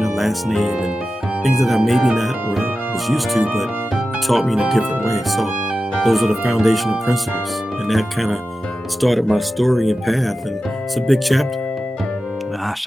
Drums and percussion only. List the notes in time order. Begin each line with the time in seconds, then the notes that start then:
0.57 frame drum
0.79 frame drum
1.01 frame drum
1.23 frame drum
1.89 frame drum
2.12 frame drum
2.34 frame drum
2.56 frame drum
3.24 frame drum
3.47 frame drum
3.69 frame drum
3.92 frame drum
4.58 frame drum
4.81 frame drum
5.03 frame drum
5.26 frame drum
5.94 frame drum
6.16 frame drum
6.38 frame drum
6.59 frame drum
7.27 frame drum
7.49 frame drum
7.72 frame drum
7.95 frame drum
8.63 frame drum
8.85 frame drum
9.07 frame drum
9.29 frame drum
9.98 frame drum
10.43 frame drum
10.65 frame drum
11.33 frame drum
11.77 frame drum
12.00 frame drum